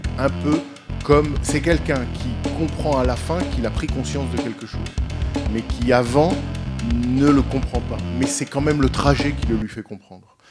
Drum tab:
RD |x-x-x-x-x-x-x-x-|x-x-x-x-x-x-x-x-|x-x-x-x-x-x-x-x-|x-x-x-x-x-x-x-x-|
SD |----o----o--o---|----o-------o---|----o-------o---|----o------oo---|
BD |o--------o-o--o-|---------o---o-o|o--------o-o-o-o|o--------o---o-o|

RD |x-x-x-x-x-x-x-x-|
SD |----o-------o---|
BD |o--------o-o--o-|